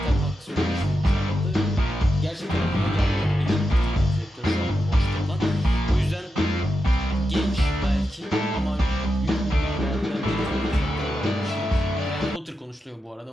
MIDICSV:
0, 0, Header, 1, 5, 480
1, 0, Start_track
1, 0, Tempo, 485437
1, 1035, Time_signature, 4, 2, 24, 8
1, 12222, End_track
2, 0, Start_track
2, 0, Title_t, "Electric slide guitar"
2, 0, Program_c, 0, 29
2, 10619, Note_on_c, 0, 69, 81
2, 10843, Note_off_c, 0, 69, 0
2, 10873, Note_on_c, 0, 71, 84
2, 11116, Note_off_c, 0, 71, 0
2, 11125, Note_on_c, 0, 74, 80
2, 11362, Note_off_c, 0, 74, 0
2, 11374, Note_on_c, 0, 76, 100
2, 11856, Note_off_c, 0, 76, 0
2, 11867, Note_on_c, 0, 74, 84
2, 12076, Note_off_c, 0, 74, 0
2, 12088, Note_on_c, 0, 74, 83
2, 12150, Note_off_c, 0, 74, 0
2, 12222, End_track
3, 0, Start_track
3, 0, Title_t, "Overdriven electric guitar"
3, 0, Program_c, 1, 29
3, 91, Note_on_c, 1, 43, 71
3, 98, Note_on_c, 1, 50, 84
3, 275, Note_off_c, 1, 43, 0
3, 278, Note_off_c, 1, 50, 0
3, 564, Note_on_c, 1, 53, 93
3, 575, Note_on_c, 1, 60, 91
3, 588, Note_on_c, 1, 65, 110
3, 792, Note_off_c, 1, 53, 0
3, 798, Note_off_c, 1, 60, 0
3, 804, Note_off_c, 1, 65, 0
3, 808, Note_on_c, 1, 43, 62
3, 813, Note_on_c, 1, 50, 70
3, 993, Note_off_c, 1, 43, 0
3, 996, Note_off_c, 1, 50, 0
3, 1035, Note_on_c, 1, 43, 95
3, 1044, Note_on_c, 1, 50, 89
3, 1057, Note_on_c, 1, 55, 114
3, 1268, Note_off_c, 1, 43, 0
3, 1273, Note_off_c, 1, 50, 0
3, 1279, Note_off_c, 1, 55, 0
3, 1283, Note_on_c, 1, 43, 72
3, 1292, Note_on_c, 1, 50, 81
3, 1471, Note_off_c, 1, 43, 0
3, 1476, Note_off_c, 1, 50, 0
3, 1531, Note_on_c, 1, 43, 61
3, 1531, Note_on_c, 1, 50, 72
3, 1715, Note_off_c, 1, 43, 0
3, 1715, Note_off_c, 1, 50, 0
3, 1757, Note_on_c, 1, 46, 78
3, 1764, Note_on_c, 1, 53, 94
3, 1769, Note_on_c, 1, 58, 93
3, 1989, Note_off_c, 1, 46, 0
3, 1992, Note_off_c, 1, 53, 0
3, 1995, Note_off_c, 1, 58, 0
3, 1998, Note_on_c, 1, 43, 69
3, 2002, Note_on_c, 1, 50, 82
3, 2188, Note_off_c, 1, 43, 0
3, 2191, Note_off_c, 1, 50, 0
3, 2466, Note_on_c, 1, 41, 85
3, 2472, Note_on_c, 1, 48, 96
3, 2484, Note_on_c, 1, 53, 99
3, 2701, Note_off_c, 1, 41, 0
3, 2705, Note_on_c, 1, 43, 85
3, 2706, Note_off_c, 1, 48, 0
3, 2711, Note_on_c, 1, 50, 90
3, 2712, Note_off_c, 1, 53, 0
3, 2718, Note_on_c, 1, 55, 80
3, 2927, Note_off_c, 1, 50, 0
3, 2928, Note_off_c, 1, 43, 0
3, 2938, Note_off_c, 1, 55, 0
3, 2939, Note_on_c, 1, 50, 91
3, 2940, Note_on_c, 1, 43, 80
3, 2950, Note_on_c, 1, 55, 102
3, 3166, Note_off_c, 1, 43, 0
3, 3172, Note_off_c, 1, 50, 0
3, 3178, Note_on_c, 1, 43, 78
3, 3183, Note_on_c, 1, 50, 80
3, 3184, Note_off_c, 1, 55, 0
3, 3377, Note_off_c, 1, 43, 0
3, 3380, Note_off_c, 1, 50, 0
3, 3422, Note_on_c, 1, 43, 64
3, 3429, Note_on_c, 1, 50, 71
3, 3619, Note_off_c, 1, 43, 0
3, 3623, Note_off_c, 1, 50, 0
3, 3658, Note_on_c, 1, 46, 89
3, 3671, Note_on_c, 1, 53, 89
3, 3672, Note_on_c, 1, 58, 84
3, 3890, Note_off_c, 1, 46, 0
3, 3894, Note_on_c, 1, 43, 68
3, 3902, Note_off_c, 1, 53, 0
3, 3905, Note_off_c, 1, 58, 0
3, 3906, Note_on_c, 1, 50, 82
3, 4094, Note_off_c, 1, 43, 0
3, 4101, Note_off_c, 1, 50, 0
3, 4389, Note_on_c, 1, 53, 87
3, 4398, Note_on_c, 1, 60, 81
3, 4400, Note_on_c, 1, 65, 99
3, 4622, Note_off_c, 1, 53, 0
3, 4626, Note_off_c, 1, 60, 0
3, 4627, Note_off_c, 1, 65, 0
3, 4633, Note_on_c, 1, 43, 60
3, 4636, Note_on_c, 1, 50, 66
3, 4823, Note_off_c, 1, 43, 0
3, 4825, Note_off_c, 1, 50, 0
3, 4866, Note_on_c, 1, 43, 91
3, 4879, Note_on_c, 1, 50, 91
3, 4888, Note_on_c, 1, 55, 106
3, 5099, Note_off_c, 1, 50, 0
3, 5100, Note_off_c, 1, 43, 0
3, 5110, Note_on_c, 1, 43, 70
3, 5110, Note_on_c, 1, 50, 73
3, 5111, Note_off_c, 1, 55, 0
3, 5301, Note_off_c, 1, 43, 0
3, 5301, Note_off_c, 1, 50, 0
3, 5340, Note_on_c, 1, 43, 68
3, 5347, Note_on_c, 1, 50, 73
3, 5535, Note_off_c, 1, 43, 0
3, 5539, Note_off_c, 1, 50, 0
3, 5582, Note_on_c, 1, 46, 83
3, 5587, Note_on_c, 1, 53, 80
3, 5592, Note_on_c, 1, 58, 82
3, 5817, Note_off_c, 1, 46, 0
3, 5819, Note_off_c, 1, 53, 0
3, 5821, Note_off_c, 1, 58, 0
3, 5823, Note_on_c, 1, 43, 69
3, 5830, Note_on_c, 1, 50, 78
3, 6016, Note_off_c, 1, 43, 0
3, 6020, Note_off_c, 1, 50, 0
3, 6289, Note_on_c, 1, 53, 82
3, 6299, Note_on_c, 1, 60, 92
3, 6305, Note_on_c, 1, 65, 107
3, 6529, Note_off_c, 1, 53, 0
3, 6534, Note_off_c, 1, 60, 0
3, 6534, Note_on_c, 1, 50, 66
3, 6537, Note_off_c, 1, 65, 0
3, 6537, Note_on_c, 1, 43, 57
3, 6730, Note_off_c, 1, 50, 0
3, 6732, Note_off_c, 1, 43, 0
3, 6768, Note_on_c, 1, 48, 105
3, 6774, Note_on_c, 1, 55, 103
3, 6783, Note_on_c, 1, 60, 102
3, 7008, Note_off_c, 1, 48, 0
3, 7011, Note_off_c, 1, 55, 0
3, 7015, Note_off_c, 1, 60, 0
3, 7025, Note_on_c, 1, 48, 73
3, 7030, Note_on_c, 1, 55, 75
3, 7215, Note_off_c, 1, 48, 0
3, 7218, Note_off_c, 1, 55, 0
3, 7259, Note_on_c, 1, 48, 60
3, 7264, Note_on_c, 1, 55, 70
3, 7452, Note_off_c, 1, 48, 0
3, 7454, Note_off_c, 1, 55, 0
3, 7493, Note_on_c, 1, 50, 85
3, 7493, Note_on_c, 1, 57, 96
3, 7499, Note_on_c, 1, 62, 96
3, 7729, Note_off_c, 1, 50, 0
3, 7729, Note_off_c, 1, 57, 0
3, 7732, Note_off_c, 1, 62, 0
3, 7734, Note_on_c, 1, 48, 69
3, 7741, Note_on_c, 1, 55, 70
3, 7929, Note_off_c, 1, 48, 0
3, 7932, Note_off_c, 1, 55, 0
3, 8224, Note_on_c, 1, 57, 89
3, 8227, Note_on_c, 1, 64, 88
3, 8235, Note_on_c, 1, 69, 105
3, 8449, Note_on_c, 1, 48, 64
3, 8454, Note_off_c, 1, 57, 0
3, 8455, Note_off_c, 1, 64, 0
3, 8459, Note_off_c, 1, 69, 0
3, 8461, Note_on_c, 1, 55, 72
3, 8646, Note_off_c, 1, 48, 0
3, 8652, Note_off_c, 1, 55, 0
3, 8692, Note_on_c, 1, 48, 99
3, 8699, Note_on_c, 1, 55, 92
3, 8709, Note_on_c, 1, 60, 99
3, 8926, Note_off_c, 1, 48, 0
3, 8926, Note_off_c, 1, 55, 0
3, 8936, Note_off_c, 1, 60, 0
3, 8937, Note_on_c, 1, 48, 75
3, 8938, Note_on_c, 1, 55, 74
3, 9130, Note_off_c, 1, 48, 0
3, 9130, Note_off_c, 1, 55, 0
3, 9174, Note_on_c, 1, 48, 69
3, 9179, Note_on_c, 1, 55, 74
3, 9368, Note_off_c, 1, 48, 0
3, 9371, Note_off_c, 1, 55, 0
3, 9396, Note_on_c, 1, 50, 89
3, 9413, Note_on_c, 1, 57, 82
3, 9417, Note_on_c, 1, 62, 99
3, 9640, Note_off_c, 1, 50, 0
3, 9649, Note_off_c, 1, 57, 0
3, 9651, Note_off_c, 1, 62, 0
3, 9655, Note_on_c, 1, 48, 66
3, 9658, Note_on_c, 1, 55, 64
3, 9849, Note_off_c, 1, 48, 0
3, 9850, Note_off_c, 1, 55, 0
3, 10118, Note_on_c, 1, 45, 80
3, 10120, Note_on_c, 1, 52, 103
3, 10130, Note_on_c, 1, 57, 109
3, 10339, Note_off_c, 1, 45, 0
3, 10343, Note_on_c, 1, 48, 82
3, 10347, Note_off_c, 1, 52, 0
3, 10351, Note_on_c, 1, 55, 79
3, 10357, Note_off_c, 1, 57, 0
3, 10361, Note_on_c, 1, 60, 98
3, 10594, Note_off_c, 1, 48, 0
3, 10598, Note_on_c, 1, 38, 96
3, 10599, Note_off_c, 1, 55, 0
3, 10604, Note_off_c, 1, 60, 0
3, 10613, Note_on_c, 1, 45, 83
3, 10616, Note_on_c, 1, 50, 90
3, 10826, Note_off_c, 1, 38, 0
3, 10833, Note_off_c, 1, 45, 0
3, 10838, Note_on_c, 1, 38, 82
3, 10840, Note_off_c, 1, 50, 0
3, 10845, Note_on_c, 1, 45, 90
3, 10852, Note_on_c, 1, 50, 78
3, 11072, Note_off_c, 1, 38, 0
3, 11080, Note_off_c, 1, 45, 0
3, 11083, Note_on_c, 1, 38, 88
3, 11089, Note_off_c, 1, 50, 0
3, 11092, Note_on_c, 1, 45, 88
3, 11100, Note_on_c, 1, 50, 99
3, 11324, Note_off_c, 1, 38, 0
3, 11332, Note_off_c, 1, 45, 0
3, 11334, Note_off_c, 1, 50, 0
3, 11336, Note_on_c, 1, 38, 72
3, 11344, Note_on_c, 1, 45, 70
3, 11346, Note_on_c, 1, 50, 79
3, 11556, Note_off_c, 1, 38, 0
3, 11561, Note_off_c, 1, 45, 0
3, 11567, Note_on_c, 1, 38, 82
3, 11569, Note_off_c, 1, 50, 0
3, 11572, Note_on_c, 1, 45, 91
3, 11581, Note_on_c, 1, 50, 106
3, 11804, Note_off_c, 1, 38, 0
3, 11809, Note_off_c, 1, 45, 0
3, 11816, Note_on_c, 1, 38, 70
3, 11818, Note_off_c, 1, 50, 0
3, 11821, Note_on_c, 1, 45, 77
3, 11830, Note_on_c, 1, 50, 82
3, 12058, Note_off_c, 1, 38, 0
3, 12063, Note_off_c, 1, 45, 0
3, 12069, Note_on_c, 1, 38, 77
3, 12070, Note_off_c, 1, 50, 0
3, 12075, Note_on_c, 1, 45, 80
3, 12082, Note_on_c, 1, 50, 94
3, 12222, Note_off_c, 1, 38, 0
3, 12222, Note_off_c, 1, 45, 0
3, 12222, Note_off_c, 1, 50, 0
3, 12222, End_track
4, 0, Start_track
4, 0, Title_t, "Picked electric bass"
4, 0, Program_c, 2, 34
4, 75, Note_on_c, 2, 31, 78
4, 298, Note_off_c, 2, 31, 0
4, 556, Note_on_c, 2, 41, 86
4, 779, Note_off_c, 2, 41, 0
4, 796, Note_on_c, 2, 31, 75
4, 1019, Note_off_c, 2, 31, 0
4, 1041, Note_on_c, 2, 31, 84
4, 1262, Note_off_c, 2, 31, 0
4, 1275, Note_on_c, 2, 31, 83
4, 1499, Note_off_c, 2, 31, 0
4, 1512, Note_on_c, 2, 31, 82
4, 1737, Note_off_c, 2, 31, 0
4, 1757, Note_on_c, 2, 34, 95
4, 1979, Note_off_c, 2, 34, 0
4, 1999, Note_on_c, 2, 31, 73
4, 2220, Note_off_c, 2, 31, 0
4, 2482, Note_on_c, 2, 29, 88
4, 2702, Note_off_c, 2, 29, 0
4, 2710, Note_on_c, 2, 31, 93
4, 2935, Note_off_c, 2, 31, 0
4, 2953, Note_on_c, 2, 31, 89
4, 3176, Note_off_c, 2, 31, 0
4, 3193, Note_on_c, 2, 31, 85
4, 3416, Note_off_c, 2, 31, 0
4, 3435, Note_on_c, 2, 31, 82
4, 3657, Note_off_c, 2, 31, 0
4, 3673, Note_on_c, 2, 34, 95
4, 3896, Note_off_c, 2, 34, 0
4, 3917, Note_on_c, 2, 31, 72
4, 4137, Note_off_c, 2, 31, 0
4, 4394, Note_on_c, 2, 41, 101
4, 4615, Note_off_c, 2, 41, 0
4, 4625, Note_on_c, 2, 31, 74
4, 4850, Note_off_c, 2, 31, 0
4, 4874, Note_on_c, 2, 31, 96
4, 5094, Note_off_c, 2, 31, 0
4, 5109, Note_on_c, 2, 31, 92
4, 5331, Note_off_c, 2, 31, 0
4, 5349, Note_on_c, 2, 31, 86
4, 5571, Note_off_c, 2, 31, 0
4, 5580, Note_on_c, 2, 34, 75
4, 5806, Note_off_c, 2, 34, 0
4, 5823, Note_on_c, 2, 31, 75
4, 6047, Note_off_c, 2, 31, 0
4, 6314, Note_on_c, 2, 41, 88
4, 6532, Note_off_c, 2, 41, 0
4, 6553, Note_on_c, 2, 31, 81
4, 6771, Note_off_c, 2, 31, 0
4, 6784, Note_on_c, 2, 36, 94
4, 7006, Note_off_c, 2, 36, 0
4, 7025, Note_on_c, 2, 36, 96
4, 7246, Note_off_c, 2, 36, 0
4, 7263, Note_on_c, 2, 36, 81
4, 7485, Note_off_c, 2, 36, 0
4, 7498, Note_on_c, 2, 38, 83
4, 7722, Note_off_c, 2, 38, 0
4, 7744, Note_on_c, 2, 36, 78
4, 7965, Note_off_c, 2, 36, 0
4, 8224, Note_on_c, 2, 45, 92
4, 8444, Note_off_c, 2, 45, 0
4, 8463, Note_on_c, 2, 36, 81
4, 8684, Note_off_c, 2, 36, 0
4, 8693, Note_on_c, 2, 36, 102
4, 8918, Note_off_c, 2, 36, 0
4, 8949, Note_on_c, 2, 36, 88
4, 9167, Note_off_c, 2, 36, 0
4, 9186, Note_on_c, 2, 36, 80
4, 9405, Note_off_c, 2, 36, 0
4, 9423, Note_on_c, 2, 38, 81
4, 9644, Note_off_c, 2, 38, 0
4, 9660, Note_on_c, 2, 36, 79
4, 9883, Note_off_c, 2, 36, 0
4, 10137, Note_on_c, 2, 33, 98
4, 10361, Note_off_c, 2, 33, 0
4, 10375, Note_on_c, 2, 36, 84
4, 10601, Note_off_c, 2, 36, 0
4, 10616, Note_on_c, 2, 38, 86
4, 11086, Note_off_c, 2, 38, 0
4, 11098, Note_on_c, 2, 43, 85
4, 11568, Note_off_c, 2, 43, 0
4, 11582, Note_on_c, 2, 42, 69
4, 12052, Note_off_c, 2, 42, 0
4, 12059, Note_on_c, 2, 38, 71
4, 12222, Note_off_c, 2, 38, 0
4, 12222, End_track
5, 0, Start_track
5, 0, Title_t, "Drums"
5, 77, Note_on_c, 9, 46, 61
5, 79, Note_on_c, 9, 36, 98
5, 176, Note_off_c, 9, 46, 0
5, 178, Note_off_c, 9, 36, 0
5, 466, Note_on_c, 9, 38, 32
5, 552, Note_on_c, 9, 46, 64
5, 565, Note_off_c, 9, 38, 0
5, 568, Note_on_c, 9, 38, 107
5, 650, Note_off_c, 9, 46, 0
5, 667, Note_off_c, 9, 38, 0
5, 1037, Note_on_c, 9, 36, 107
5, 1040, Note_on_c, 9, 46, 56
5, 1136, Note_off_c, 9, 36, 0
5, 1139, Note_off_c, 9, 46, 0
5, 1519, Note_on_c, 9, 46, 66
5, 1536, Note_on_c, 9, 38, 118
5, 1618, Note_off_c, 9, 46, 0
5, 1635, Note_off_c, 9, 38, 0
5, 1754, Note_on_c, 9, 36, 103
5, 1853, Note_off_c, 9, 36, 0
5, 1984, Note_on_c, 9, 46, 57
5, 1992, Note_on_c, 9, 36, 100
5, 2082, Note_off_c, 9, 46, 0
5, 2091, Note_off_c, 9, 36, 0
5, 2365, Note_on_c, 9, 38, 31
5, 2463, Note_off_c, 9, 38, 0
5, 2500, Note_on_c, 9, 38, 63
5, 2586, Note_on_c, 9, 48, 71
5, 2599, Note_off_c, 9, 38, 0
5, 2684, Note_off_c, 9, 48, 0
5, 2713, Note_on_c, 9, 45, 78
5, 2812, Note_off_c, 9, 45, 0
5, 2827, Note_on_c, 9, 43, 92
5, 2926, Note_off_c, 9, 43, 0
5, 2952, Note_on_c, 9, 49, 81
5, 2954, Note_on_c, 9, 36, 98
5, 3051, Note_off_c, 9, 49, 0
5, 3053, Note_off_c, 9, 36, 0
5, 3437, Note_on_c, 9, 46, 63
5, 3454, Note_on_c, 9, 38, 113
5, 3536, Note_off_c, 9, 46, 0
5, 3552, Note_off_c, 9, 38, 0
5, 3677, Note_on_c, 9, 36, 107
5, 3776, Note_off_c, 9, 36, 0
5, 3917, Note_on_c, 9, 36, 92
5, 3917, Note_on_c, 9, 46, 60
5, 4016, Note_off_c, 9, 36, 0
5, 4016, Note_off_c, 9, 46, 0
5, 4397, Note_on_c, 9, 46, 64
5, 4414, Note_on_c, 9, 38, 117
5, 4496, Note_off_c, 9, 46, 0
5, 4512, Note_off_c, 9, 38, 0
5, 4864, Note_on_c, 9, 46, 59
5, 4872, Note_on_c, 9, 36, 113
5, 4963, Note_off_c, 9, 46, 0
5, 4971, Note_off_c, 9, 36, 0
5, 5343, Note_on_c, 9, 46, 74
5, 5360, Note_on_c, 9, 38, 121
5, 5442, Note_off_c, 9, 46, 0
5, 5458, Note_off_c, 9, 38, 0
5, 5584, Note_on_c, 9, 36, 89
5, 5683, Note_off_c, 9, 36, 0
5, 5812, Note_on_c, 9, 46, 62
5, 5822, Note_on_c, 9, 36, 103
5, 5911, Note_off_c, 9, 46, 0
5, 5921, Note_off_c, 9, 36, 0
5, 6290, Note_on_c, 9, 46, 61
5, 6307, Note_on_c, 9, 38, 122
5, 6389, Note_off_c, 9, 46, 0
5, 6406, Note_off_c, 9, 38, 0
5, 6782, Note_on_c, 9, 36, 99
5, 6786, Note_on_c, 9, 46, 55
5, 6881, Note_off_c, 9, 36, 0
5, 6885, Note_off_c, 9, 46, 0
5, 7252, Note_on_c, 9, 46, 64
5, 7269, Note_on_c, 9, 38, 116
5, 7351, Note_off_c, 9, 46, 0
5, 7368, Note_off_c, 9, 38, 0
5, 7498, Note_on_c, 9, 36, 104
5, 7597, Note_off_c, 9, 36, 0
5, 7727, Note_on_c, 9, 46, 56
5, 7737, Note_on_c, 9, 36, 86
5, 7826, Note_off_c, 9, 46, 0
5, 7836, Note_off_c, 9, 36, 0
5, 8115, Note_on_c, 9, 38, 33
5, 8214, Note_off_c, 9, 38, 0
5, 8216, Note_on_c, 9, 46, 58
5, 8233, Note_on_c, 9, 38, 119
5, 8315, Note_off_c, 9, 46, 0
5, 8332, Note_off_c, 9, 38, 0
5, 8694, Note_on_c, 9, 46, 56
5, 8697, Note_on_c, 9, 36, 89
5, 8793, Note_off_c, 9, 46, 0
5, 8796, Note_off_c, 9, 36, 0
5, 9169, Note_on_c, 9, 46, 63
5, 9186, Note_on_c, 9, 38, 115
5, 9268, Note_off_c, 9, 46, 0
5, 9285, Note_off_c, 9, 38, 0
5, 9417, Note_on_c, 9, 36, 92
5, 9516, Note_off_c, 9, 36, 0
5, 9680, Note_on_c, 9, 38, 69
5, 9779, Note_off_c, 9, 38, 0
5, 9797, Note_on_c, 9, 38, 61
5, 9896, Note_off_c, 9, 38, 0
5, 9913, Note_on_c, 9, 38, 82
5, 10012, Note_off_c, 9, 38, 0
5, 10028, Note_on_c, 9, 38, 64
5, 10127, Note_off_c, 9, 38, 0
5, 10152, Note_on_c, 9, 38, 90
5, 10251, Note_off_c, 9, 38, 0
5, 10271, Note_on_c, 9, 38, 86
5, 10369, Note_off_c, 9, 38, 0
5, 10397, Note_on_c, 9, 38, 84
5, 10496, Note_off_c, 9, 38, 0
5, 10522, Note_on_c, 9, 38, 88
5, 10615, Note_on_c, 9, 36, 98
5, 10616, Note_on_c, 9, 46, 51
5, 10621, Note_off_c, 9, 38, 0
5, 10713, Note_off_c, 9, 36, 0
5, 10714, Note_off_c, 9, 46, 0
5, 10867, Note_on_c, 9, 46, 42
5, 10966, Note_off_c, 9, 46, 0
5, 11104, Note_on_c, 9, 46, 59
5, 11121, Note_on_c, 9, 38, 111
5, 11203, Note_off_c, 9, 46, 0
5, 11220, Note_off_c, 9, 38, 0
5, 11351, Note_on_c, 9, 46, 47
5, 11450, Note_off_c, 9, 46, 0
5, 11582, Note_on_c, 9, 36, 100
5, 11583, Note_on_c, 9, 46, 64
5, 11681, Note_off_c, 9, 36, 0
5, 11682, Note_off_c, 9, 46, 0
5, 11832, Note_on_c, 9, 46, 47
5, 11931, Note_off_c, 9, 46, 0
5, 12069, Note_on_c, 9, 46, 62
5, 12085, Note_on_c, 9, 38, 97
5, 12167, Note_off_c, 9, 46, 0
5, 12184, Note_off_c, 9, 38, 0
5, 12222, End_track
0, 0, End_of_file